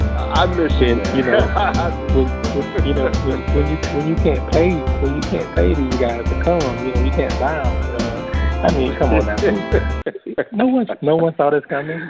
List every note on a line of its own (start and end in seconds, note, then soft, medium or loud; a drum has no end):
0.00 0.12 G2 medium
0.00 0.16 C3 medium
0.00 0.18 G3 medium
0.00 0.16 A3 medium
0.00 0.18 C4 medium
0.00 0.20 D4 loud
0.00 0.18 E4 medium
0.00 0.16 G4 medium
0.00 0.11 C5 medium
0.00 0.11 E5 medium
0.00 0.11 A5 medium
0.00 kick loud
0.00 closed hi-hat medium
0.17 0.33 C3 medium
0.17 0.34 A3 medium
0.17 0.37 C4 medium
0.17 0.35 C4 soft
0.17 0.35 E4 medium
0.17 0.35 G4 medium
0.17 0.28 C5 loud
0.17 0.28 E5 medium
0.17 0.28 G5 loud
0.17 muted upright bass stroke medium
0.17 closed hi-hat medium
0.34 0.47 A2 medium
0.34 0.52 C3 medium
0.34 0.51 C3 medium
0.34 0.53 G3 medium
0.34 0.51 G3 medium
0.34 0.54 A3 loud
0.34 0.53 C4 medium
0.34 0.52 E4 medium
0.34 0.51 G4 medium
0.34 0.45 C5 medium
0.34 0.45 E5 medium
0.34 0.45 G5 loud
0.34 kick medium
0.34 snare loud
0.34 closed hi-hat loud
0.52 0.68 C3 medium
0.52 1.93 G3 medium
0.52 0.69 G3 medium
0.52 0.69 C4 soft
0.52 0.70 E4 soft
0.52 0.69 G4 soft
0.52 0.63 C5 medium
0.52 0.63 E5 medium
0.52 0.63 G5 medium
0.52 muted upright bass stroke medium
0.52 closed hi-hat medium
0.70 0.82 C2 medium
0.70 0.87 C3 medium
0.70 0.86 C3 medium
0.70 0.87 G3 medium
0.70 0.86 G3 medium
0.70 0.88 C4 medium
0.70 0.87 E4 medium
0.70 0.86 G4 medium
0.70 0.80 C5 medium
0.70 0.80 E5 medium
0.70 0.80 G5 loud
0.70 kick loud
0.70 closed hi-hat medium
0.87 1.03 C3 medium
0.87 1.03 G3 medium
0.87 1.04 C4 medium
0.87 1.04 E4 medium
0.87 1.04 G4 medium
0.87 0.98 E5 medium
0.87 0.98 G5 medium
0.87 muted upright bass stroke medium
0.87 closed hi-hat medium
1.04 1.17 E2 medium
1.04 1.22 C3 loud
1.04 1.20 C3 medium
1.04 1.22 G3 medium
1.04 1.21 A3 medium
1.04 1.22 C4 loud
1.04 1.22 E4 loud
1.04 1.20 G4 loud
1.04 1.15 C5 medium
1.04 1.15 E5 medium
1.04 1.15 G5 medium
1.04 snare loud
1.04 closed hi-hat medium
1.22 1.38 C3 medium
1.22 1.38 A3 medium
1.22 1.38 C4 soft
1.22 1.39 E4 medium
1.22 1.39 G4 medium
1.22 1.32 C5 medium
1.22 1.32 E5 medium
1.22 1.32 G5 loud
1.22 muted upright bass stroke medium
1.22 closed hi-hat medium
1.38 1.51 G2 medium
1.38 1.55 C3 medium
1.38 1.56 G3 medium
1.38 1.55 A3 medium
1.38 1.57 C4 medium
1.38 1.56 E4 medium
1.38 1.55 G4 medium
1.38 1.50 C5 medium
1.38 1.50 E5 medium
1.38 1.50 G5 loud
1.38 kick loud
1.38 closed hi-hat medium
1.56 1.72 C3 medium
1.56 1.72 A3 medium
1.56 1.74 C4 medium
1.56 1.74 E4 medium
1.56 1.74 G4 medium
1.56 1.67 C5 loud
1.56 1.67 E5 loud
1.56 1.67 G5 loud
1.56 muted upright bass stroke medium
1.56 closed hi-hat medium
1.74 1.86 A2 medium
1.74 1.89 C3 medium
1.74 1.91 C3 medium
1.74 1.90 G3 medium
1.74 1.92 G3 medium
1.74 1.92 C4 medium
1.74 1.91 E4 medium
1.74 1.90 G4 loud
1.74 1.84 C5 loud
1.74 1.85 E5 loud
1.74 1.85 G5 loud
1.74 kick medium
1.74 snare loud
1.74 closed hi-hat medium
1.91 2.07 C3 medium
1.91 2.07 G3 medium
1.91 2.07 C4 medium
1.91 2.08 C4 soft
1.91 2.08 E4 medium
1.91 2.09 G4 medium
1.91 2.02 C5 medium
1.91 2.02 E5 medium
1.91 2.02 G5 medium
1.91 muted upright bass stroke medium
1.91 closed hi-hat medium
2.08 2.21 C2 medium
2.08 2.26 C3 medium
2.08 2.24 C3 medium
2.08 2.26 G3 medium
2.08 2.25 G3 loud
2.08 2.28 C4 medium
2.08 2.26 C4 medium
2.08 2.25 E4 medium
2.08 2.24 G4 loud
2.08 2.19 C5 medium
2.08 2.20 E5 medium
2.08 2.20 G5 medium
2.08 kick loud
2.08 closed hi-hat medium
2.25 2.42 C3 medium
2.25 2.42 G3 medium
2.25 2.43 C4 soft
2.25 2.46 D4 medium
2.25 2.43 E4 medium
2.25 2.43 G4 medium
2.25 2.36 C5 medium
2.25 2.37 E5 medium
2.25 2.37 G5 medium
2.25 muted upright bass stroke medium
2.25 closed hi-hat medium
2.43 2.56 E2 medium
2.43 2.61 C3 medium
2.43 2.59 C3 medium
2.43 2.61 G3 medium
2.43 2.59 A3 medium
2.43 2.61 C4 medium
2.43 2.62 C4 loud
2.43 2.60 E4 medium
2.43 2.59 G4 medium
2.43 2.54 C5 medium
2.43 2.54 E5 medium
2.43 2.54 G5 medium
2.43 snare loud
2.43 closed hi-hat medium
2.61 2.77 C3 medium
2.61 2.77 A3 medium
2.61 2.78 C4 soft
2.61 2.80 E4 loud
2.61 2.78 E4 soft
2.61 2.78 G4 medium
2.61 2.72 C5 medium
2.61 2.72 E5 medium
2.61 2.72 G5 medium
2.61 closed hi-hat medium
2.78 2.90 G2 medium
2.78 2.94 C3 medium
2.78 2.95 G3 medium
2.78 2.94 A3 medium
2.78 2.96 C4 medium
2.78 2.98 D4 loud
2.78 2.95 E4 medium
2.78 2.94 G4 medium
2.78 2.89 C5 medium
2.78 2.89 E5 medium
2.78 2.89 G5 medium
2.78 kick loud
2.78 closed hi-hat medium
2.95 3.11 C3 medium
2.95 3.12 A3 medium
2.95 3.15 C4 medium
2.95 3.12 C4 soft
2.95 3.12 E4 medium
2.95 3.13 G4 medium
2.95 3.06 C5 loud
2.95 3.06 E5 loud
2.95 3.06 G5 loud
2.95 muted upright bass stroke medium
2.95 closed hi-hat medium
3.12 3.25 A2 medium
3.12 3.30 C3 medium
3.12 3.29 C3 medium
3.12 3.30 G3 medium
3.12 3.29 G3 medium
3.12 3.32 A3 medium
3.12 3.31 C4 medium
3.12 3.30 E4 medium
3.12 3.29 G4 medium
3.12 3.24 C5 medium
3.12 3.24 E5 medium
3.12 3.24 G5 loud
3.12 kick medium
3.12 snare loud
3.12 closed hi-hat medium
3.30 3.46 C3 medium
3.30 4.42 G3 medium
3.30 3.46 G3 medium
3.30 3.47 C4 soft
3.30 3.47 E4 medium
3.30 3.48 G4 medium
3.30 3.41 C5 medium
3.30 3.41 E5 medium
3.30 3.41 A5 medium
3.30 muted upright bass stroke medium
3.30 closed hi-hat medium
3.47 3.60 C2 medium
3.47 3.65 C3 medium
3.47 3.63 C3 medium
3.47 3.65 G3 medium
3.47 3.64 G3 medium
3.47 3.65 C4 medium
3.47 3.65 E4 medium
3.47 3.64 G4 medium
3.47 3.58 C5 medium
3.47 3.58 E5 medium
3.47 3.59 G5 medium
3.47 kick loud
3.47 closed hi-hat medium
3.65 3.81 C3 medium
3.65 3.81 G3 medium
3.65 3.82 C4 soft
3.65 3.83 E4 soft
3.65 3.83 G4 medium
3.65 3.76 C5 medium
3.65 3.76 E5 medium
3.65 3.76 G5 medium
3.65 closed hi-hat medium
3.82 3.95 E2 medium
3.82 3.98 C3 medium
3.82 4.00 C3 loud
3.82 4.00 G3 medium
3.82 3.98 A3 loud
3.82 4.00 C4 medium
3.82 4.00 E4 loud
3.82 3.98 G4 loud
3.82 3.93 C5 medium
3.82 3.93 E5 medium
3.82 3.93 G5 medium
3.82 snare loud
3.82 closed hi-hat loud
4.00 4.16 C3 medium
4.00 4.16 A3 medium
4.00 4.17 C4 soft
4.00 4.17 E4 medium
4.00 4.17 G4 medium
4.00 4.10 C5 medium
4.00 4.10 E5 medium
4.00 4.10 G5 loud
4.00 muted upright bass stroke medium
4.00 closed hi-hat medium
4.17 4.29 G2 medium
4.17 4.33 C3 medium
4.17 4.34 G3 medium
4.17 4.33 A3 medium
4.17 4.35 C4 medium
4.17 4.34 E4 medium
4.17 4.33 G4 medium
4.17 4.28 C5 medium
4.17 4.28 E5 medium
4.17 4.28 G5 medium
4.17 kick loud
4.17 closed hi-hat medium
4.34 4.50 C3 medium
4.34 4.50 A3 medium
4.34 4.52 C4 soft
4.34 4.52 E4 medium
4.34 4.52 G4 medium
4.34 4.45 C5 loud
4.34 4.45 E5 loud
4.34 4.45 G5 loud
4.34 muted upright bass stroke medium
4.34 closed hi-hat medium
4.52 4.64 A2 medium
4.52 4.67 C3 medium
4.52 4.69 C3 medium
4.52 4.68 G3 medium
4.52 4.70 G3 medium
4.52 4.70 C4 medium
4.52 4.69 E4 loud
4.52 4.68 G4 loud
4.52 4.63 C5 loud
4.52 4.63 E5 loud
4.52 4.63 G5 loud
4.52 kick medium
4.52 snare loud
4.52 closed hi-hat medium
4.69 4.85 C3 medium
4.69 4.85 G3 medium
4.69 4.86 C4 medium
4.69 4.86 C4 soft
4.69 4.87 E4 soft
4.69 4.86 G4 soft
4.69 4.80 C5 medium
4.69 4.80 E5 medium
4.69 4.80 G5 medium
4.69 muted upright bass stroke medium
4.69 closed hi-hat medium
4.86 4.99 F1 loud
4.86 5.02 F2 medium
4.86 5.02 C3 medium
4.86 5.04 F3 medium
4.86 5.06 C4 medium
4.86 5.04 C4 medium
4.86 5.04 F4 medium
4.86 5.02 A4 medium
4.86 4.97 C5 medium
4.86 4.97 F5 medium
4.86 4.97 A5 loud
4.86 kick loud
4.86 closed hi-hat medium
5.03 5.20 F2 medium
5.03 5.20 C3 medium
5.03 5.20 C4 soft
5.03 5.24 D4 medium
5.03 5.21 F4 medium
5.03 5.21 A4 medium
5.03 5.15 C5 medium
5.03 5.15 F5 medium
5.03 5.15 A5 medium
5.03 muted upright bass stroke medium
5.03 closed hi-hat medium
5.21 5.34 A1 medium
5.21 5.37 F2 medium
5.21 5.37 D3 medium
5.21 5.39 F3 medium
5.21 5.39 C4 medium
5.21 5.40 C4 medium
5.21 5.39 F4 medium
5.21 5.37 A4 medium
5.21 5.32 C5 medium
5.21 5.32 F5 medium
5.21 5.32 A5 medium
5.21 snare loud
5.21 closed hi-hat medium
5.38 5.54 F2 medium
5.38 5.55 D3 medium
5.38 5.56 C4 soft
5.38 5.55 E4 medium
5.38 5.56 F4 medium
5.38 5.56 A4 medium
5.38 5.49 C5 medium
5.38 5.49 F5 medium
5.38 5.49 G5 medium
5.38 muted upright bass stroke medium
5.38 closed hi-hat medium
5.56 5.69 C2 medium
5.56 5.72 F2 medium
5.56 5.72 D3 medium
5.56 5.73 F3 medium
5.56 5.74 C4 medium
5.56 5.75 D4 loud
5.56 5.73 F4 medium
5.56 5.72 A4 medium
5.56 5.66 C5 medium
5.56 5.67 F5 medium
5.56 5.67 A5 medium
5.56 kick loud
5.56 closed hi-hat medium
5.73 5.89 F2 medium
5.73 5.90 D3 medium
5.73 5.92 C4 loud
5.73 5.90 C4 soft
5.73 5.91 F4 soft
5.73 5.91 A4 medium
5.73 5.84 C5 loud
5.73 5.84 F5 medium
5.73 5.84 A5 loud
5.73 closed hi-hat medium
5.90 6.03 D2 medium
5.90 6.07 F2 medium
5.90 6.07 C3 medium
5.90 6.08 F3 medium
5.90 6.09 A3 medium
5.90 6.09 C4 medium
5.90 6.08 F4 medium
5.90 6.06 A4 medium
5.90 6.01 C5 medium
5.90 6.01 F5 medium
5.90 6.01 A5 loud
5.90 kick medium
5.90 snare loud
5.90 closed hi-hat medium
6.08 6.24 F2 medium
6.08 6.24 C3 medium
6.08 7.44 G3 medium
6.08 6.25 C4 soft
6.08 6.26 F4 medium
6.08 6.25 A4 medium
6.08 6.19 C5 medium
6.08 6.19 F5 medium
6.08 6.19 A5 medium
6.08 closed hi-hat medium
6.25 6.38 F1 loud
6.25 6.41 F2 medium
6.25 6.41 C3 medium
6.25 6.43 F3 medium
6.25 6.43 C4 medium
6.25 6.44 F4 medium
6.25 6.42 A4 medium
6.25 6.36 C5 medium
6.25 6.36 F5 medium
6.25 6.36 A5 loud
6.25 kick loud
6.25 closed hi-hat medium
6.43 6.59 F2 medium
6.43 6.59 C3 medium
6.43 6.60 C4 soft
6.43 6.61 F4 medium
6.43 6.61 A4 medium
6.43 6.53 C5 medium
6.43 6.53 F5 medium
6.43 6.53 A5 medium
6.43 muted upright bass stroke medium
6.43 closed hi-hat medium
6.60 6.72 A1 medium
6.60 6.76 F2 medium
6.60 6.76 D3 loud
6.60 6.78 F3 medium
6.60 6.78 C4 medium
6.60 6.78 F4 medium
6.60 6.77 A4 medium
6.60 6.71 C5 medium
6.60 6.71 F5 medium
6.60 6.71 A5 medium
6.60 snare loud
6.60 closed hi-hat medium
6.77 6.93 F2 medium
6.77 6.94 D3 medium
6.77 6.94 C4 soft
6.77 6.95 F4 medium
6.77 6.95 A4 medium
6.77 6.88 C5 medium
6.77 6.88 F5 medium
6.77 6.88 A5 loud
6.77 muted upright bass stroke medium
6.77 closed hi-hat medium
6.95 7.07 C2 medium
6.95 7.11 F2 medium
6.95 7.11 D3 medium
6.95 7.12 F3 medium
6.95 7.13 C4 medium
6.95 7.12 F4 medium
6.95 7.11 A4 medium
6.95 7.05 C5 medium
6.95 7.05 F5 medium
6.95 7.05 A5 medium
6.95 kick loud
6.95 snare soft
6.95 closed hi-hat medium
7.12 7.28 F2 medium
7.12 7.28 D3 medium
7.12 7.29 C4 soft
7.12 7.29 F4 medium
7.12 7.29 A4 medium
7.12 7.22 C5 loud
7.12 7.23 F5 loud
7.12 7.23 A5 loud
7.12 muted upright bass stroke medium
7.12 closed hi-hat medium
7.29 7.42 D2 medium
7.29 7.45 F2 medium
7.29 7.45 C3 medium
7.29 7.47 F3 medium
7.29 7.47 C4 medium
7.29 7.46 F4 loud
7.29 7.45 A4 loud
7.29 7.40 C5 loud
7.29 7.40 F5 loud
7.29 7.40 A5 loud
7.29 kick medium
7.29 snare loud
7.29 closed hi-hat medium
7.43 7.49 D4 medium
7.43 7.64 A4 medium
7.43 muted upright bass stroke medium
7.47 7.63 F2 medium
7.47 7.63 C3 medium
7.47 7.64 C4 medium
7.47 7.63 C4 soft
7.47 7.64 F4 medium
7.47 7.57 C5 medium
7.47 7.57 F5 medium
7.47 7.58 A5 medium
7.47 closed hi-hat medium
7.64 7.76 F1 loud
7.64 7.80 F2 medium
7.64 7.80 C3 medium
7.64 7.81 F3 medium
7.64 7.82 C4 medium
7.64 7.83 C4 loud
7.64 7.82 F4 medium
7.64 7.80 A4 medium
7.64 7.74 C5 loud
7.64 7.75 F5 medium
7.64 7.75 A5 loud
7.64 kick loud
7.64 closed hi-hat medium
7.81 7.97 F2 medium
7.81 7.97 C3 medium
7.81 7.98 C4 soft
7.81 8.18 D4 medium
7.81 7.99 F4 soft
7.81 7.99 A4 medium
7.81 7.92 C5 medium
7.81 7.92 F5 medium
7.81 7.92 A5 medium
7.81 closed hi-hat medium
7.98 8.11 A1 medium
7.98 8.14 F2 medium
7.98 8.15 D3 medium
7.98 8.16 F3 medium
7.98 8.17 C4 medium
7.98 8.16 F4 loud
7.98 8.15 A4 medium
7.98 8.09 C5 medium
7.98 8.09 F5 medium
7.98 8.09 A5 medium
7.98 snare loud
7.98 closed hi-hat medium
8.16 8.31 F2 medium
8.16 8.32 D3 medium
8.16 8.35 C4 loud
8.16 8.33 C4 soft
8.16 8.34 F4 soft
8.16 8.34 A4 medium
8.16 8.27 C5 medium
8.16 8.27 F5 medium
8.16 8.27 A5 medium
8.16 closed hi-hat medium
8.33 8.46 C2 medium
8.33 8.49 F2 medium
8.33 8.49 D3 medium
8.33 8.51 F3 medium
8.33 8.51 C4 medium
8.33 8.54 E4 loud
8.33 8.51 F4 medium
8.33 8.50 A4 medium
8.33 8.44 C5 medium
8.33 8.44 F5 medium
8.33 8.44 G5 medium
8.33 kick loud
8.33 closed hi-hat medium
8.50 8.66 F2 medium
8.50 8.66 D3 medium
8.50 8.67 C4 soft
8.50 8.88 F4 loud
8.50 8.68 F4 soft
8.50 8.68 A4 medium
8.50 8.61 C5 loud
8.50 8.61 F5 medium
8.50 8.62 A5 loud
8.50 closed hi-hat medium
8.68 8.80 B1 loud
8.68 8.84 F2 medium
8.68 8.84 C3 medium
8.68 8.85 F3 medium
8.68 8.86 C4 medium
8.68 8.85 F4 medium
8.68 8.84 A4 loud
8.68 8.79 C5 loud
8.68 8.79 F5 medium
8.68 8.79 A5 loud
8.68 kick medium
8.68 snare loud
8.68 closed hi-hat medium
8.85 9.01 F2 medium
8.85 9.01 C3 medium
8.85 9.02 C4 soft
8.85 9.03 E4 loud
8.85 9.03 F4 medium
8.85 9.03 A4 medium
8.85 8.96 C5 medium
8.85 8.96 F5 medium
8.85 8.96 A5 medium
8.85 muted upright bass stroke medium
8.85 closed hi-hat medium
9.02 9.15 C2 loud
9.02 9.20 C3 medium
9.02 9.18 C3 medium
9.02 9.20 G3 medium
9.02 9.19 G3 medium
9.02 9.20 C4 medium
9.02 9.20 D4 loud
9.02 9.20 E4 medium
9.02 9.18 G4 medium
9.02 9.13 C5 medium
9.02 9.13 E5 medium
9.02 9.13 G5 loud
9.02 kick loud
9.02 closed hi-hat medium
9.20 9.36 C3 medium
9.20 9.36 G3 medium
9.20 9.40 C4 medium
9.20 9.37 C4 soft
9.20 9.37 E4 medium
9.20 9.37 G4 medium
9.20 9.30 C5 medium
9.20 9.30 E5 medium
9.20 9.30 A5 medium
9.20 closed hi-hat medium
9.37 9.49 E2 medium
9.37 9.54 C3 medium
9.37 9.53 C3 medium
9.37 9.55 G3 medium
9.37 9.53 A3 loud
9.37 9.55 C4 medium
9.37 9.54 E4 medium
9.37 9.55 E4 loud
9.37 9.53 G4 medium
9.37 9.48 C5 medium
9.37 9.48 E5 medium
9.37 9.48 G5 medium
9.37 snare loud
9.37 closed hi-hat medium
9.54 9.70 C3 medium
9.54 9.71 A3 medium
9.54 9.71 C4 soft
9.54 9.72 E4 medium
9.54 10.02 E4 loud
9.54 9.72 G4 medium
9.54 9.65 C5 medium
9.54 9.65 E5 medium
9.54 9.65 G5 medium
9.54 muted upright bass stroke medium
9.54 closed hi-hat medium
9.72 9.84 G2 medium
9.72 9.88 C3 medium
9.72 9.89 G3 medium
9.72 9.88 A3 loud
9.72 9.90 C4 medium
9.72 9.89 E4 medium
9.72 9.88 G4 medium
9.72 9.83 C5 medium
9.72 9.83 E5 medium
9.72 9.83 G5 medium
9.72 kick loud
9.72 closed hi-hat medium
9.89 10.02 C3 medium
9.89 10.02 A3 medium
9.89 10.02 C4 soft
9.89 10.02 E4 soft
9.89 10.02 G4 soft
9.89 10.00 C5 loud
9.89 10.00 E5 medium
9.89 10.00 G5 loud
9.89 muted upright bass stroke medium
9.89 closed hi-hat medium